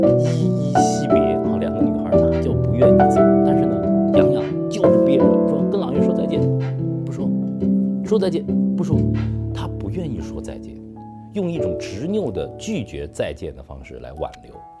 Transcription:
<<
  \new Staff \with { instrumentName = "Felt piano" } { \time 6/8 \key d \mixolydian \tempo 4. = 50 <fis' d''>4 <a' fis''>8 <g' e''>4. | <g' d''>4 <fis' d''>16 <a' fis''>16 <g' e''>4 r8 | <fis' d''>4 <e' c''>8 <d' b'>4 <c' a'>8 | <c' a'>4. r4. |
r2. | <fis' a' d''>2. | }
  \new Staff \with { instrumentName = "Felt piano" } { \clef bass \time 6/8 \key d \mixolydian b,8 fis8 <a d'>8 <a d'>8 a8 <a d'>8 | e,8 b,8 <g e'>8 <g e'>8 e8 <g e'>8 | d8 e8 <fis a>8 <fis a>8 fis8 <fis a>8 | c8 e8 <g c'>8 <g c'>8 g8 <g c'>8 |
<d, a,>2.~ | <d, a,>2. | }
>>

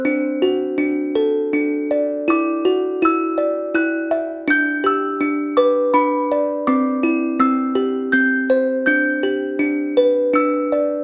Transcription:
\new Staff \with { instrumentName = "Music box" } { \time 3/4 \key g \major \tempo 4 = 82 << { fis'''2 r4 | d'''4 e'''4 fis'''4 | g'''8 e'''4 d'''8 b''8. r16 | d'''4 e'''4 g'''4 |
g'''2 e'''4 | } \\ { d'8 fis'8 d'8 a'8 d'8 d''8 | e'8 fis'8 e'8 d''8 e'8 e''8 | d'8 g'8 d'8 b'8 d'8 d''8 | c'8 e'8 c'8 g'8 c'8 c''8 |
d'8 g'8 d'8 b'8 d'8 d''8 | } >> }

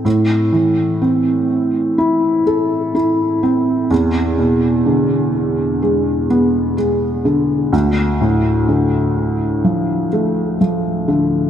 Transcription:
\new Staff \with { instrumentName = "Felt piano" } { \clef bass \time 4/4 \key a \minor \tempo 4 = 62 a,8 e8 c'4 e'8 a'8 e'8 c'8 | e,8 b,8 d4 gis8 b8 gis8 d8 | d,8 a,8 d4 f8 a8 f8 d8 | }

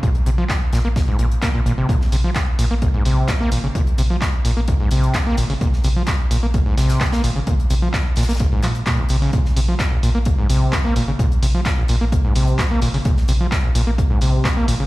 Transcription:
<<
  \new Staff \with { instrumentName = "Acid bass" } { \clef bass \time 4/4 \key bes \minor \tempo 4 = 129 bes,16 r16 c16 f16 r8 bes,16 bes16 bes,,16 aes,16 bes,16 r16 bes16 bes,16 bes,16 c16 | bes,16 r16 c16 f16 r8 bes,16 bes16 bes,,16 aes,16 c8 bes,16 bes16 bes,16 des16 | bes,16 r16 c16 f16 r8 bes,16 bes16 bes,,16 aes,16 c8 bes,16 bes16 bes,16 des16 | bes,16 r16 c16 f16 r8 bes,16 bes16 bes,,16 aes,16 c8 bes,16 bes16 bes,16 des16 |
bes,16 r16 c16 f16 r8 bes,16 bes16 bes,,16 aes,16 f16 r16 bes,16 bes,,16 c16 des16 | bes,16 r16 c16 f16 r16 bes,,16 bes,16 bes16 r16 aes,16 c8 bes,16 bes16 bes,16 des16 | bes,16 r16 c16 f16 r16 bes,,16 bes,16 bes16 r16 aes,16 c8 bes,16 bes16 bes,16 des16 | bes,16 r16 c16 f16 r16 bes,,16 bes,16 bes16 r16 aes,16 c8 bes,16 bes16 bes,16 des16 | }
  \new Staff \with { instrumentName = "Sub bass" } { \clef bass \time 4/4 \key bes \minor r8 bes,,8 r8 bes,,16 bes,,8 r16 bes,,8 r8 aes,,8 | r8 bes,,8 r8 bes,,16 bes,,8 r16 bes,,8 r8 aes,,8 | r8 bes,,8 r8 bes,,16 bes,,8 r16 bes,,8 r8 aes,,8 | r8 bes,,8 r8 bes,,16 bes,,8 r16 bes,,8 r8 aes,,8 |
r8 bes,,8 r8 bes,,16 bes,,8 r16 bes,8 r8 bes,,8 | r8 bes,,8 r8 bes,,16 bes,,8 r16 bes,,8 r8 aes,,8 | r8 bes,,8 r8 bes,,16 bes,,8 r16 bes,,8 r8 aes,,8 | r8 bes,,8 r8 bes,,16 bes,,8 r16 bes,,8 r8 aes,,8 | }
  \new DrumStaff \with { instrumentName = "Drums" } \drummode { \time 4/4 <hh bd>16 hh16 hh8 <hc hh bd sn>8 <hh sn>8 <hh bd sn>8 hh16 hh16 <hc hh bd sn>8 hh8 | <hh bd>16 sn16 <hh hho>8 <hc hh bd sn>8 <hh hho>8 <hh bd>8 <hh hho>8 <hc hh bd sn>8 <hh hho>8 | <hh bd>16 hh16 <hh hho>8 <hc hh bd sn>8 <hh hho>8 <hh bd>8 <hh hho>16 hh16 <hc hh bd sn>8 <hh hho>16 hho16 | <hh bd>16 sn16 <hh hho>8 <hc hh bd sn>8 <hh hho>8 <hh bd>8 <hh hho sn>16 <hh sn>16 <hc hh bd sn>16 <hh sn>16 <hh hho>8 |
<hh bd>16 hh16 <hh hho>8 <hc hh bd sn>8 <hh hho sn>32 <hh sn>32 <hh sn>32 <hh sn>32 <hh bd>8 <hc hh hho>16 hh16 <hc hh bd sn>8 <hh hho>16 hho16 | <hh bd>16 sn16 <hh hho>8 <hc hh bd sn>8 <hh hho>8 <hh bd>8 <hh hho>8 <hc hh bd sn>8 <hh hho>8 | <hh bd>16 hh16 <hh hho>8 <hc hh bd sn>8 <hh hho>8 <hh bd>8 <hh hho>16 hh16 <hc hh bd sn>8 <hh hho>16 hho16 | <hh bd>16 sn16 <hh hho>8 <hc hh bd sn>8 <hh hho>8 <hh bd>8 <hh hho>8 <hc hh bd sn>8 <hh hho>8 | }
>>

